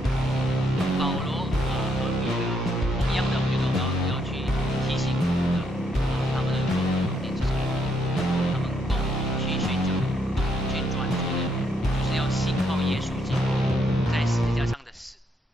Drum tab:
CC |----------------|x---------------|----------------|----------------|
HH |o---o---o-------|----o---o---o---|o---o---o---o---|o---o---o---o---|
SD |----o-------o-o-|---oo----o--o---|---oo-------o---|---oo-------o---|
T1 |----------------|----------------|----------------|----------------|
T2 |----------------|----------------|----------------|----------------|
FT |----------------|----------------|----------------|----------------|
BD |o-------o------o|o-------o-------|o-------o-------|o-------o-------|

CC |----------------|
HH |o---o-----------|
SD |---oo---o-------|
T1 |----------oo----|
T2 |------------o---|
FT |--------------oo|
BD |o---------------|